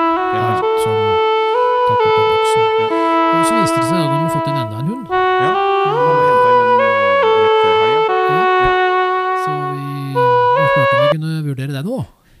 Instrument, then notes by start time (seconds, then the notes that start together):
cor anglais
Already playing: E4
0.17 F#4
0.62 A4
1.55 B4
2.00 A4
2.91 E4
5.11 F#4
5.54 G4
5.96 B4
6.79 C#5
7.23 A4
8.09 F#4
10.16 B4
10.56 C#5
10.99 D5